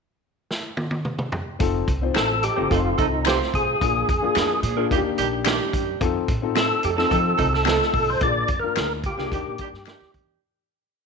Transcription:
0.51 snare
0.77 high tom
0.91 high tom
1.05 mid tom
1.19 mid tom
1.32 floor tom
1.59 F1 C4 D#4 F4 A4, kick, closed hi-hat
1.88 C2, kick, closed hi-hat
2.01 C4 D#4 F4 C5
2.14 A1 D#4 A4 C5, finger snap, snare, closed hi-hat
2.42 F3 A3 D#4 G4 A4, closed hi-hat
2.56 G1 C4 D#4 F4 A4 C5
2.70 F1 F3 A3 C4 D#4 F4 A4, kick, closed hi-hat
2.98 C2 F3 A3 D#4 A4, kick, closed hi-hat
3.25 A3 C4 D#4 F4 G4 A4 C5, finger snap, snare, closed hi-hat
3.42 snare
3.54 B1 G#4, kick, closed hi-hat
3.80 A#1 A#3 D4 F4 G#4, kick, closed hi-hat
4.09 F2, kick, closed hi-hat
4.22 A#3 D4 F4 G#4
4.35 F2 D4 G#4 A#4, finger snap, snare, closed hi-hat
4.63 A#2 F3 G#3 D4 G#4, closed hi-hat
4.76 A#3 D4 F4 G#4 A#4
4.90 D#2 D#3 G3 A#3 D4 D#4 F4 G4, kick, closed hi-hat
4.98 G4
5.17 A#1 D#3 G3 D4 G4, closed hi-hat
5.44 D#3 G3 D4 G4 A#4, finger snap, snare, closed hi-hat
5.73 F#2, kick, closed hi-hat
6.00 F2 C4 D#4 F4 A4, kick, closed hi-hat
6.28 A2, kick, closed hi-hat
6.42 C4 D#4 F4 A4
6.55 C4 D#4 A4, finger snap, snare, closed hi-hat
6.82 F2 F3 A3 D#4 G4 A4, closed hi-hat
6.97 C4 D#4 F4 A4, snare
7.09 F3 A3 C4 D#4 F4 A4, kick, closed hi-hat
7.38 C2 F3 A3 D#4 A4, kick, closed hi-hat
7.54 A4, snare
7.65 F3 A3 C4 D#4 A4, finger snap, snare, closed hi-hat
7.82 snare
7.93 B1, kick, open hi-hat
8.10 C5
8.21 A#1 A#3 D4 F4 G#4 D5, kick, closed hi-hat
8.48 F2, kick, closed hi-hat
8.59 A#3 D4 F4 A#4
8.64 A#4
8.76 D2 D4 G#4 A#4, finger snap, snare, closed hi-hat
9.04 D3 F3 A#3 F4 G4, kick, closed hi-hat
9.17 C2 A#3 D4 F4 G#4 A#4, snare
9.31 D#2 D#3 G3 A#3 D4 D#4 G4, kick, closed hi-hat
9.46 A#2
9.58 D#3 G3 D4 G4, kick, closed hi-hat
9.73 G2, snare
9.85 D#3 G3 D4 G4 A#4, finger snap, snare, closed hi-hat
10.01 D#2, snare
10.14 E2, kick, closed hi-hat

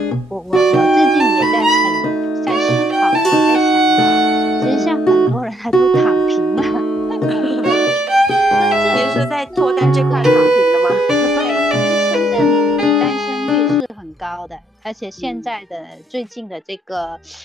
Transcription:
0.11 B2
0.53 F#4 D5
0.73 D#3 D#4 G5
1.20 A5
1.40 F#2 A3 B5
1.61 B5
2.04 D#3 D#4
2.48 F#4 D5
2.69 B2
2.91 G5
3.13 E4 A5
3.25 F#4
3.32 D#3 D#4
3.55 F#5
3.97 F#2 A3
4.62 D#3 D#4
5.07 F#4
5.27 B2
5.73 F#4
5.94 D#3 D#4
6.57 F#2 A3
7.22 D#3 D#4
7.64 F#4 D5
7.87 E2
8.09 G5
8.29 G#4 G5
8.51 G#2
8.71 E5
8.93 A2
9.16 B2
9.57 F#4
9.81 C#3
10.24 D#3 B4
10.45 E2
10.89 G#4
11.09 E3 D4 D5
11.40 D#5
11.49 E5
11.71 B2 G#3 D5
12.14 B4
12.34 E3 A#4
12.39 D4
12.78 G#4
12.83 D4
13.03 E2
13.48 D4
13.69 E3 D4

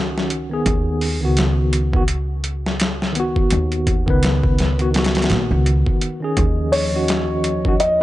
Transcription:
Already playing: C#2 D#3 C#4 F#4
0.18 snare
0.30 closed hi-hat
0.49 D#3 B3
0.54 G#4
0.66 D#2, kick, closed hi-hat
1.01 open hi-hat
1.21 C#2 D#3 B3 F#4
1.37 snare, closed hi-hat
1.73 closed hi-hat
1.92 D#3 B3, kick
1.96 F#4
2.08 closed hi-hat
2.44 closed hi-hat
2.66 snare
2.80 snare, closed hi-hat
3.02 snare
3.12 D#3 B3, closed hi-hat
3.20 F#4
3.36 kick
3.50 D#2, closed hi-hat
3.72 closed hi-hat
3.87 kick, closed hi-hat
4.06 C#2 D#3 B3, kick
4.10 B4
4.23 snare, closed hi-hat
4.44 kick
4.59 snare, closed hi-hat
4.78 D#3 B3 F#4, closed hi-hat
4.91 D#3, closed hi-hat
4.95 B3 F#4, snare
5.04 snare, closed hi-hat
5.15 snare, closed hi-hat
5.22 snare, closed hi-hat
5.30 A#1, snare, closed hi-hat
5.51 C#2
5.66 closed hi-hat
5.86 kick
6.01 closed hi-hat
6.20 D#3 C#4 G#4
6.36 D#2 F3 D#5, kick, closed hi-hat
6.72 C#5, open hi-hat
6.92 D#3 C#4 F#4
7.08 snare, closed hi-hat
7.44 closed hi-hat
7.64 D#3 C#4 F#4, kick
7.80 D#5, closed hi-hat

